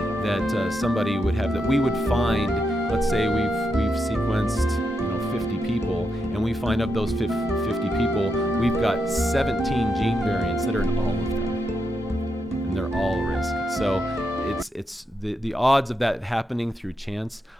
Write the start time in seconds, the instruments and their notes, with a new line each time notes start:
Already playing: string section D3 C4 F4, kalimba A4, oboe D5
0.00 upright bass A1
0.39 upright bass D2, kalimba A3, oboe C5
0.81 upright bass D2, string section F3 A#3 G4, kalimba A#3, oboe D5
1.23 upright bass D2, kalimba F4
1.44 kalimba A#3, oboe E5
1.64 upright bass D2, kalimba G4
1.85 kalimba D4
2.06 upright bass D2, kalimba G4, oboe D5
2.28 kalimba A#3
2.48 upright bass D2, kalimba G4, oboe F5
2.64 oboe G5
2.69 kalimba A#3, oboe F5
2.90 upright bass D2, kalimba A#4, oboe G5
3.10 oboe F5
3.32 upright bass D2, kalimba A#3
3.73 upright bass D2, string section D3 C4 F4, kalimba C4, oboe E5
4.15 upright bass A1, kalimba F4, oboe D5
4.36 kalimba A3
4.57 upright bass D2, kalimba F4, oboe C5
4.78 kalimba C4
4.99 upright bass A1, kalimba F4, oboe D5
5.20 kalimba A3
5.41 upright bass D2, kalimba F4
5.62 kalimba A3
5.82 upright bass A1, kalimba A4
6.24 upright bass D2, kalimba A3
6.65 upright bass D2, string section F3 A#3 G4, kalimba A#3
7.07 upright bass D2, kalimba F4
7.28 kalimba A#3, oboe E5
7.48 upright bass D2, kalimba G4, oboe D5
7.71 kalimba D4, oboe E5
7.91 upright bass D2, kalimba G4, oboe F5
8.13 kalimba A#3, oboe E5
8.33 upright bass D2, kalimba G4, oboe D5
8.54 kalimba A#3
8.75 upright bass D2, kalimba A#4, oboe E5
9.17 upright bass D2, kalimba A#3, oboe F5
9.59 upright bass D2, string section D3 C4 F4, kalimba C4, oboe G5
10.00 upright bass A1, kalimba F4
10.21 kalimba A3, oboe F5
10.41 upright bass D2, kalimba F4
10.63 kalimba C4
10.84 upright bass A1, kalimba F4
11.05 kalimba A3
11.26 upright bass D2, kalimba F4
11.47 kalimba A3
11.68 upright bass A1, kalimba A4
12.10 upright bass D2, kalimba A3
12.51 upright bass D2, string section D3 C4 F4, kalimba C4
12.72 kalimba F4
12.92 upright bass A1, kalimba C4, oboe A5
13.13 kalimba F4
13.35 upright bass D2, oboe F5
13.76 upright bass A1, kalimba C4, oboe E5
14.18 upright bass D2, kalimba A4, oboe D5
14.38 kalimba D4
14.59 kalimba F4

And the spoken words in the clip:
that uh, somebody would have that we would find. Let's say we've we've sequenced you know 50 people and we find of those 50 people we've got 17 gene variants that are in all of them and they're all risk. So it's it's the the odds of that happening through chance